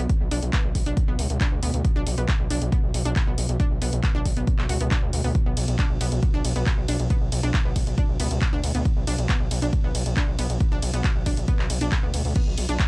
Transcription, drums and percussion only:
0.09 kick, closed hi-hat
0.31 open hi-hat
0.42 closed hi-hat
0.53 kick, clap, closed hi-hat
0.75 kick, open hi-hat
0.86 closed hi-hat
0.97 kick, closed hi-hat
1.19 open hi-hat
1.30 closed hi-hat
1.41 kick, clap, closed hi-hat
1.63 open hi-hat
1.74 closed hi-hat
1.85 kick, closed hi-hat
2.07 open hi-hat
2.18 closed hi-hat
2.28 kick, clap, closed hi-hat
2.50 open hi-hat
2.62 closed hi-hat
2.72 kick, closed hi-hat
2.94 open hi-hat
3.05 closed hi-hat
3.16 kick, clap, closed hi-hat
3.38 open hi-hat
3.49 closed hi-hat
3.60 kick, closed hi-hat
3.82 open hi-hat
3.93 closed hi-hat
4.04 kick, clap, closed hi-hat
4.26 kick, open hi-hat
4.37 closed hi-hat
4.47 kick, closed hi-hat
4.59 clap
4.69 open hi-hat
4.81 closed hi-hat
4.91 kick, clap, closed hi-hat
5.13 open hi-hat
5.24 open hi-hat
5.35 kick, closed hi-hat
5.57 open hi-hat, ride
5.68 closed hi-hat
5.79 kick, clap, closed hi-hat
6.01 open hi-hat, ride
6.12 closed hi-hat
6.23 kick, closed hi-hat
6.44 open hi-hat, ride
6.56 closed hi-hat
6.66 kick, clap, closed hi-hat
6.88 open hi-hat, ride
7.00 closed hi-hat
7.10 kick, closed hi-hat
7.32 open hi-hat, ride
7.43 closed hi-hat
7.54 kick, clap, closed hi-hat
7.76 kick, open hi-hat, ride
7.87 closed hi-hat
7.98 kick, closed hi-hat
8.20 open hi-hat, ride
8.31 closed hi-hat
8.42 kick, clap, closed hi-hat
8.64 open hi-hat, ride
8.75 closed hi-hat
8.85 kick, closed hi-hat
9.07 open hi-hat, ride
9.19 closed hi-hat
9.29 kick, clap, closed hi-hat
9.51 open hi-hat, ride
9.62 closed hi-hat
9.73 kick, closed hi-hat
9.95 open hi-hat, ride
10.06 closed hi-hat
10.17 kick, clap, closed hi-hat
10.39 open hi-hat, ride
10.50 closed hi-hat
10.61 kick, closed hi-hat
10.82 open hi-hat, ride
10.94 closed hi-hat
11.04 kick, clap, closed hi-hat
11.26 kick, open hi-hat, ride
11.37 closed hi-hat
11.48 kick, closed hi-hat
11.59 clap
11.70 open hi-hat, ride
11.81 closed hi-hat
11.92 kick, clap, closed hi-hat
12.14 open hi-hat, ride
12.25 open hi-hat
12.36 kick, closed hi-hat, crash
12.58 open hi-hat, ride
12.69 closed hi-hat
12.79 kick, clap, closed hi-hat

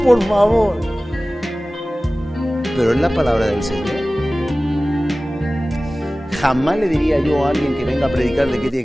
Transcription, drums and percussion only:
0.21 snare, closed hi-hat
0.51 kick
0.81 kick, closed hi-hat
1.12 kick
1.43 snare, closed hi-hat
2.04 kick, closed hi-hat
2.65 snare, closed hi-hat
3.26 kick, closed hi-hat
3.87 snare, closed hi-hat
4.48 closed hi-hat
5.10 snare, closed hi-hat
5.71 kick, closed hi-hat
6.32 snare, closed hi-hat
6.93 kick, closed hi-hat
7.54 snare, closed hi-hat
8.16 kick, closed hi-hat

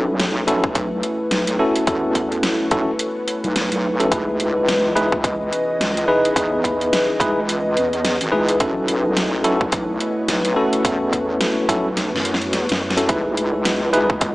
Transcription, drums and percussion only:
0.20 snare, closed hi-hat
0.48 closed hi-hat
0.64 kick
0.75 kick, closed hi-hat
1.03 closed hi-hat
1.31 snare, closed hi-hat
1.47 closed hi-hat
1.76 closed hi-hat
1.87 kick, closed hi-hat
2.15 kick, closed hi-hat
2.32 closed hi-hat
2.43 snare, closed hi-hat
2.71 kick, closed hi-hat
2.99 closed hi-hat
3.28 closed hi-hat
3.44 closed hi-hat
3.56 snare, closed hi-hat
3.72 closed hi-hat
4.00 closed hi-hat
4.12 kick, closed hi-hat
4.40 closed hi-hat
4.68 snare, closed hi-hat
4.97 closed hi-hat
5.12 kick
5.24 kick, closed hi-hat
5.53 closed hi-hat
5.81 snare, closed hi-hat
5.97 closed hi-hat
6.25 closed hi-hat
6.36 kick, closed hi-hat
6.64 kick, closed hi-hat
6.81 closed hi-hat
6.93 snare, closed hi-hat
7.20 kick, closed hi-hat
7.49 closed hi-hat
7.77 closed hi-hat
7.93 closed hi-hat
8.05 snare, closed hi-hat
8.21 closed hi-hat
8.49 closed hi-hat
8.60 kick, closed hi-hat
8.88 closed hi-hat
9.17 snare, closed hi-hat
9.44 closed hi-hat
9.61 kick
9.72 kick, closed hi-hat
10.00 closed hi-hat
10.28 snare, closed hi-hat
10.45 closed hi-hat
10.73 closed hi-hat
10.85 kick, closed hi-hat
11.13 kick, closed hi-hat
11.41 snare, closed hi-hat
11.69 kick, closed hi-hat
11.97 snare, closed hi-hat
12.16 snare
12.25 closed hi-hat
12.34 snare
12.42 closed hi-hat
12.53 snare, closed hi-hat
12.69 snare, closed hi-hat
12.90 snare
12.97 closed hi-hat
13.09 kick, closed hi-hat
13.37 closed hi-hat
13.65 snare, closed hi-hat
13.93 closed hi-hat
14.10 kick
14.21 kick, closed hi-hat

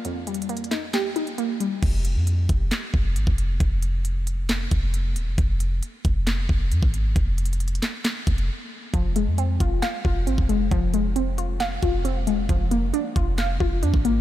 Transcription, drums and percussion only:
0.05 closed hi-hat
0.27 closed hi-hat
0.34 closed hi-hat
0.42 closed hi-hat
0.49 closed hi-hat
0.57 closed hi-hat
0.64 closed hi-hat
0.71 snare, clap, closed hi-hat
0.93 snare, clap, closed hi-hat
1.16 closed hi-hat
1.27 closed hi-hat
1.38 closed hi-hat
1.60 closed hi-hat
1.83 kick, closed hi-hat, crash
2.05 closed hi-hat
2.27 closed hi-hat
2.49 kick, closed hi-hat
2.71 snare, clap, closed hi-hat
2.94 kick
3.16 closed hi-hat
3.27 kick
3.38 closed hi-hat
3.60 kick, closed hi-hat
3.82 closed hi-hat
4.05 closed hi-hat
4.27 closed hi-hat
4.49 snare, clap, closed hi-hat
4.71 kick, closed hi-hat
4.94 closed hi-hat
5.16 closed hi-hat
5.38 kick, closed hi-hat
5.60 closed hi-hat
5.83 closed hi-hat
6.05 kick, closed hi-hat
6.27 snare, clap, closed hi-hat
6.49 kick
6.72 closed hi-hat
6.83 kick
6.94 closed hi-hat
7.16 kick, closed hi-hat
7.38 closed hi-hat, open hi-hat
7.46 closed hi-hat
7.53 closed hi-hat
7.60 closed hi-hat
7.68 closed hi-hat
7.75 closed hi-hat
7.83 snare, clap, closed hi-hat
8.05 snare, clap, closed hi-hat
8.27 kick, closed hi-hat
8.38 closed hi-hat
8.94 kick, closed hi-hat
9.16 closed hi-hat
9.38 closed hi-hat
9.60 kick, closed hi-hat
9.82 snare, clap, closed hi-hat
10.05 kick
10.27 closed hi-hat
10.38 kick
10.49 closed hi-hat
10.71 kick, closed hi-hat
10.94 closed hi-hat
11.16 closed hi-hat
11.38 closed hi-hat
11.60 snare, clap, closed hi-hat
11.82 kick, closed hi-hat
12.05 closed hi-hat
12.27 closed hi-hat
12.49 kick, closed hi-hat
12.71 closed hi-hat
12.94 closed hi-hat
13.16 kick, closed hi-hat
13.38 snare, clap, closed hi-hat
13.60 kick
13.83 closed hi-hat
13.94 kick
14.05 closed hi-hat

